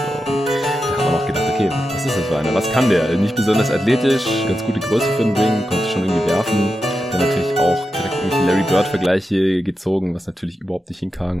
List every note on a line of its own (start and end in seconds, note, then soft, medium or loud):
0.00 0.15 D3 medium
0.00 0.36 A4 loud
0.26 0.52 C#3 medium
0.46 0.63 B4 medium
0.63 0.88 D3 medium
0.63 0.80 A4 loud
0.82 0.99 G#4 medium
0.98 1.24 C#3 medium
0.98 1.29 F#4 medium
1.35 1.60 A2 medium
1.35 1.81 F#5 loud
1.71 1.97 C#3 medium
1.90 2.07 E5 medium
2.08 2.34 B2 medium
2.08 2.55 D5 loud
2.44 2.70 A2 medium
2.64 2.74 C#5 loud
2.73 2.80 E5 medium
2.80 3.33 B2 medium
2.80 3.27 D5 loud
3.37 3.54 F#5 loud
3.53 3.80 C#3 medium
3.53 4.00 E5 medium
3.90 4.16 B2 medium
4.10 4.27 D5 medium
4.25 4.78 A2 medium
4.25 4.73 C#5 loud
4.81 4.99 D5 loud
4.99 5.25 C#3 medium
4.99 5.31 E5 loud
5.35 5.62 B2 medium
5.35 5.67 F#5 loud
5.71 5.98 A2 medium
5.71 6.27 C#5 loud
6.08 6.35 G#2 medium
6.28 6.46 D5 loud
6.46 6.72 A2 medium
6.46 6.77 C#5 loud
6.82 7.08 B2 medium
6.82 7.12 D5 loud
7.12 7.18 F#5 medium
7.19 7.72 C#3 medium
7.19 7.51 E5 loud
7.56 7.88 F#5 loud
7.93 8.11 E3 medium
7.93 8.31 G5 loud
8.11 8.29 D3 medium
8.31 8.48 C#3 medium
8.31 8.68 A5 loud
8.49 8.67 E3 medium
8.67 8.94 D3 medium
8.67 9.05 F#5 loud